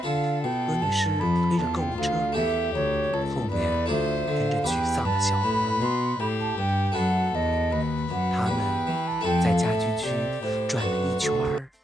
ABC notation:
X:1
M:3/4
L:1/16
Q:1/4=78
K:Ddor
V:1 name="Flute"
f2 g2 a2 b2 a g f2 | e2 ^c4 d2 e3 f | g2 a2 b2 c'2 b a g2 | ^f2 ^d4 f2 g3 a |
g f e2 d2 c2 B2 A2 |]
V:2 name="Violin"
A8 F4 | G4 A2 B2 c4 | B8 G4 | A4 B4 B4 |
A4 G4 ^F4 |]
V:3 name="Harpsichord"
[FA]12 | [A,GA]8 [A,Fd]4 | [GB]12 | [A,^FB]8 [GB]4 |
[A,CA]8 [CDA]4 |]
V:4 name="Harpsichord" clef=bass
D,2 B,,2 G,,2 F,,2 E,,2 D,,2 | E,,2 D,,2 ^C,,2 E,,2 D,,2 D,2 | E,,2 G,,2 A,,2 B,,2 A,,2 G,,2 | ^F,,2 E,,2 ^D,,2 F,,2 E,,2 E,2 |
F,,2 A,,2 C,2 A,,2 ^F,,2 D,,2 |]
V:5 name="Cello" clef=bass
D,2 B,,2 G,,2 F,,2 E,,2 D,,2 | E,,2 D,,2 ^C,,2 E,,2 D,,2 D,2 | E,,2 G,,2 A,,2 B,,2 A,,2 G,,2 | ^F,,2 E,,2 ^D,,2 F,,2 E,,2 E,2 |
F,,2 A,,2 C,2 A,,2 ^F,,2 D,,2 |]